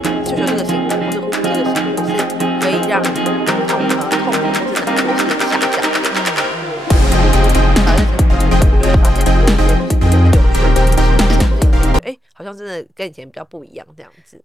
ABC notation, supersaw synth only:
X:1
M:4/4
L:1/16
Q:1/4=140
K:Fm
V:1 name="Supersaw synth"
[F,CAeg]2 [F,CAeg]2 [F,CAeg]2 [F,CAeg]2 [F,CAeg]2 z3 [F,CAef]2 [F,CAeg]- | [F,CAeg]2 [F,CAeg]2 [F,CAeg]2 [F,CAeg]3 [F,CAeg]2 [F,CAeg] z2 [F,CAea]2 | [E,CGBg]2 [E,CGBg]2 [E,CGBg]2 [E,CGBg]2 [E,CGBg]2 z3 [E,CGBf]2 [E,CGBg]- | [E,CGBg]2 [E,CGBg]2 [E,CGBg]2 [E,CGBg]3 [E,CGBg]2 [E,CGBg] z4 |
[F,CAeg]2 [F,CAeg]2 [F,CAeg]2 [F,CAeg]2 [F,CAeg]2 z3 [F,CAef]2 [F,CAeg]- | [F,CAeg]2 [F,CAeg]2 [F,CAeg]2 [F,CAeg]3 [F,CAeg]2 z2 [F,CAeg]3 | [E,CGBg]2 [E,CGBg]2 [E,CGBg]2 [E,CGBg]2 [E,CGBg]2 z3 [E,CGBf]2 [E,CGBg] |]